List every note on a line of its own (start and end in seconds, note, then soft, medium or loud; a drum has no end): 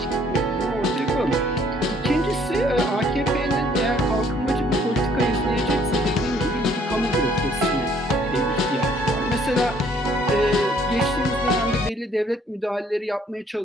0.00 0.34 E3 medium
0.00 0.35 E3 medium
0.00 0.34 G#3 soft
0.00 0.10 B3 loud
0.00 0.11 E4 loud
0.00 0.11 F#4 loud
0.00 0.34 F#4 medium
0.00 0.12 G#4 loud
0.00 0.38 B4 medium
0.10 0.31 E1 medium
0.10 0.30 B3 medium
0.10 0.31 E4 medium
0.10 0.31 F#4 medium
0.10 0.31 G#4 medium
0.10 closed hi-hat medium
0.34 0.55 E1 medium
0.34 2.04 C#3 medium
0.34 1.04 E3 medium
0.34 0.54 B3 loud
0.34 2.04 B3 medium
0.34 0.55 C#4 medium
0.34 0.55 E4 medium
0.34 2.03 A4 medium
0.34 0.55 A4 loud
0.34 kick loud
0.34 closed hi-hat medium
0.58 0.89 E1 medium
0.58 0.79 B3 medium
0.58 0.79 C#4 medium
0.58 0.79 E4 medium
0.58 0.80 F#4 medium
0.58 closed hi-hat medium
0.82 1.03 B3 medium
0.82 1.03 C#4 medium
0.82 1.03 E4 medium
0.82 1.04 A4 medium
0.82 snare loud
0.82 closed hi-hat medium
1.07 1.28 E1 medium
1.07 1.27 B3 medium
1.07 1.28 C#4 medium
1.07 1.28 E4 medium
1.07 1.28 A4 medium
1.07 kick medium
1.07 closed hi-hat medium
1.31 1.53 E1 loud
1.31 1.51 B3 loud
1.31 1.52 C#4 loud
1.31 1.52 E4 loud
1.31 1.52 B4 loud
1.31 kick medium
1.31 closed hi-hat medium
1.57 1.77 E1 loud
1.57 1.79 C#5 medium
1.57 1.80 E5 medium
1.57 kick medium
1.57 closed hi-hat medium
1.80 2.00 E1 loud
1.80 2.27 A4 medium
1.80 2.27 C#5 medium
1.80 snare medium
1.80 closed hi-hat medium
2.04 2.45 F#1 loud
2.04 3.98 C#3 medium
2.04 2.44 B3 medium
2.04 3.98 B3 medium
2.04 2.44 C#4 medium
2.04 2.44 F#4 medium
2.04 6.13 F#4 medium
2.04 2.44 B4 medium
2.04 kick medium
2.04 open hi-hat medium
2.30 closed hi-hat medium
2.53 2.83 F#1 medium
2.53 2.73 B3 medium
2.53 2.73 C#4 medium
2.53 2.73 F#4 medium
2.53 2.74 B4 medium
2.53 closed hi-hat medium
2.77 2.97 B3 medium
2.77 2.97 C#4 medium
2.77 2.97 F#4 medium
2.77 2.98 G#4 medium
2.77 snare loud
2.77 closed hi-hat medium
3.02 3.22 F#1 medium
3.02 3.21 B3 medium
3.02 3.22 C#4 medium
3.02 3.22 F#4 medium
3.02 3.22 G#4 loud
3.02 kick medium
3.02 closed hi-hat medium
3.26 3.47 F#1 loud
3.26 3.45 B3 loud
3.26 3.46 C#4 loud
3.26 3.46 F#4 loud
3.26 3.46 C#5 loud
3.26 kick medium
3.26 closed hi-hat loud
3.50 3.70 F#1 loud
3.50 3.70 B3 medium
3.50 3.70 C#4 medium
3.50 3.70 F#4 medium
3.50 3.71 G#4 medium
3.50 kick medium
3.50 closed hi-hat medium
3.74 3.95 F#1 loud
3.74 3.94 B3 medium
3.74 3.94 C#4 medium
3.74 3.95 F#4 medium
3.74 3.95 B4 medium
3.74 snare medium
3.74 closed hi-hat medium
3.98 4.38 G#1 loud
3.98 4.68 G#2 medium
3.98 6.15 B2 medium
3.98 6.14 G#3 medium
3.98 4.38 B3 medium
3.98 4.38 D#4 medium
3.98 4.39 F#4 medium
3.98 4.39 G#4 medium
3.98 kick medium
3.98 open hi-hat medium
4.23 closed hi-hat medium
4.47 4.77 G#1 loud
4.47 4.67 B3 medium
4.47 4.67 D#4 medium
4.47 4.67 F#4 medium
4.47 4.68 G#4 medium
4.47 closed hi-hat medium
4.71 4.91 B3 medium
4.71 4.91 D#4 medium
4.71 4.91 F#4 medium
4.71 4.92 G#4 medium
4.71 snare loud
4.71 closed hi-hat medium
4.96 5.16 G#1 loud
4.96 5.15 B3 medium
4.96 5.15 D#4 medium
4.96 5.16 F#4 medium
4.96 5.16 G#4 medium
4.96 kick medium
4.96 closed hi-hat medium
5.19 5.40 G#1 loud
5.19 5.39 B3 loud
5.19 5.39 D#4 loud
5.19 5.40 F#4 loud
5.19 5.40 G#4 loud
5.19 kick medium
5.19 snare medium
5.32 snare soft
5.44 5.64 G#1 medium
5.44 5.63 B3 medium
5.44 5.64 D#4 medium
5.44 5.64 F#4 medium
5.44 5.64 G#4 medium
5.56 snare medium
5.68 5.88 G#1 loud
5.68 5.87 B3 medium
5.68 5.88 D#4 medium
5.68 5.88 F#4 medium
5.68 5.88 G#4 loud
5.68 snare medium
5.92 6.12 G#1 loud
5.92 6.12 B3 medium
5.92 6.12 D#4 medium
5.92 6.12 F#4 medium
5.92 6.12 G#4 medium
5.92 snare medium
6.05 snare medium
6.16 6.37 E1 medium
6.16 8.09 E3 medium
6.16 6.86 F#3 medium
6.16 6.86 G#3 medium
6.16 8.09 G#3 medium
6.16 6.86 E4 medium
6.16 8.09 F#4 medium
6.16 8.07 G#4 medium
6.16 8.06 G#5 medium
6.16 kick loud
6.16 crash loud
6.40 6.71 E1 loud
6.40 7.10 B3 medium
6.40 7.11 B4 medium
6.40 kick medium
6.40 closed hi-hat medium
6.65 snare loud
6.65 closed hi-hat medium
6.90 7.10 E1 medium
6.90 7.11 F#3 soft
6.90 7.12 G#3 soft
6.90 7.12 E4 medium
6.90 closed hi-hat medium
7.02 snare soft
7.13 7.33 E1 loud
7.13 7.59 B3 medium
7.13 7.63 B4 loud
7.13 kick medium
7.13 closed hi-hat medium
7.38 7.58 E1 loud
7.38 kick medium
7.38 closed hi-hat medium
7.61 7.82 E1 loud
7.61 8.08 E4 medium
7.61 8.12 E5 loud
7.61 snare loud
7.61 closed hi-hat medium
7.87 8.07 E1 loud
7.87 open hi-hat medium
8.09 8.30 E1 loud
8.09 11.70 C#3 medium
8.09 9.05 A3 medium
8.09 8.34 B3 medium
8.09 9.78 B3 soft
8.09 8.34 C#4 medium
8.09 9.76 A4 medium
8.09 9.79 A4 medium
8.09 8.35 C#5 loud
8.09 9.76 A5 medium
8.09 kick loud
8.09 closed hi-hat medium
8.34 8.64 E1 loud
8.34 8.58 B3 medium
8.34 8.56 B4 medium
8.34 closed hi-hat medium
8.58 8.82 B3 medium
8.58 8.83 B4 medium
8.58 snare loud
8.58 closed hi-hat medium
8.82 9.03 E1 medium
8.82 9.06 C#4 medium
8.82 9.05 C#5 loud
8.82 kick medium
8.82 closed hi-hat medium
9.07 9.27 E1 loud
9.07 9.76 A3 medium
9.07 9.29 B3 soft
9.07 9.29 C#4 medium
9.07 9.76 A4 medium
9.07 kick medium
9.07 closed hi-hat loud
9.31 9.51 E1 loud
9.31 kick medium
9.31 closed hi-hat medium
9.56 9.76 E1 loud
9.56 snare loud
9.56 closed hi-hat medium
9.79 10.19 F#1 loud
9.79 11.71 B3 medium
9.79 11.89 F#4 medium
9.79 11.22 B4 medium
9.79 11.22 B5 medium
9.79 kick loud
9.79 open hi-hat medium
10.04 11.70 F#3 medium
10.04 11.70 B3 soft
10.04 10.28 C#4 medium
10.04 closed hi-hat medium
10.28 10.58 F#1 loud
10.28 10.98 C#4 medium
10.28 10.96 C#5 medium
10.28 kick medium
10.28 closed hi-hat medium
10.53 snare loud
10.53 closed hi-hat medium
10.77 10.96 F#1 loud
10.77 closed hi-hat medium
10.89 snare soft
11.00 11.21 F#1 loud
11.00 11.47 C#4 medium
11.00 11.45 C#5 loud
11.00 kick medium
11.00 closed hi-hat medium
11.25 11.45 F#1 loud
11.25 11.72 C#5 medium
11.25 11.72 C#6 medium
11.25 kick medium
11.25 closed hi-hat medium
11.48 11.69 F#1 loud
11.48 11.89 F#4 medium
11.48 11.89 F#5 loud
11.48 snare loud
11.48 closed hi-hat medium
11.73 11.89 G#1 loud
11.73 11.89 B2 medium
11.73 11.89 G#3 medium
11.73 11.89 D#5 medium
11.73 11.89 D#6 medium
11.73 kick medium
11.73 open hi-hat medium